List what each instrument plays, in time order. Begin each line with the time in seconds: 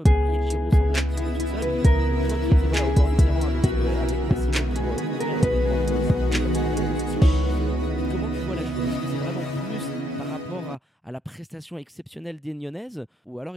0.05 808-style bass C#2, ambient pad C#3 E3 B3 E4, synth texture B3 E4 D#5, clean electric guitar B3 G#4, kick, closed hi-hat
0.28 clean electric guitar E4
0.50 closed hi-hat
0.72 808-style bass C#2, clean electric guitar B3 G#4, kick
0.95 clean electric guitar B3, clap, closed hi-hat
1.17 clean electric guitar E4, closed hi-hat
1.40 clean electric guitar E4, closed hi-hat
1.62 clean electric guitar B4, closed hi-hat
1.85 808-style bass C#2, clean electric guitar B3 A#4, ambient pad A#4, synth texture E5, kick, closed hi-hat
2.07 clean electric guitar E4
2.29 closed hi-hat
2.52 808-style bass C#2, clean electric guitar B3, kick
2.74 clean electric guitar B3 G#4, clap, closed hi-hat
2.96 808-style bass C#2, clean electric guitar E4, kick, closed hi-hat
3.19 808-style bass C#2, clean electric guitar E4, kick, closed hi-hat
3.41 closed hi-hat
3.64 808-style bass B1, ambient pad D#3 G#3 B3 F#4, clean electric guitar B3 F#4, synth texture G#4 D#5, kick, closed hi-hat
3.87 clean electric guitar G#4
4.09 closed hi-hat
4.31 808-style bass B1, clean electric guitar B3 F#4, kick
4.53 clean electric guitar B3, clap, closed hi-hat
4.76 clean electric guitar G#4, closed hi-hat
4.98 clean electric guitar G#4, closed hi-hat
5.20 clean electric guitar A#4, closed hi-hat
5.43 808-style bass B1, clean electric guitar B3 B4, synth texture F#4, kick, closed hi-hat
5.65 clean electric guitar G#4
5.88 closed hi-hat
6.10 808-style bass B1, clean electric guitar B3, kick
6.32 clean electric guitar B3, clap, closed hi-hat
6.55 clean electric guitar G#4, closed hi-hat
6.77 clean electric guitar G#4, closed hi-hat
6.99 closed hi-hat
7.16 clean electric guitar D#4
7.22 808-style bass C#2, ambient pad C#3 E3 B3 D#5, synth texture B3 E4 D#5, clean electric guitar E4 C#5, kick, crash
7.28 clean electric guitar B4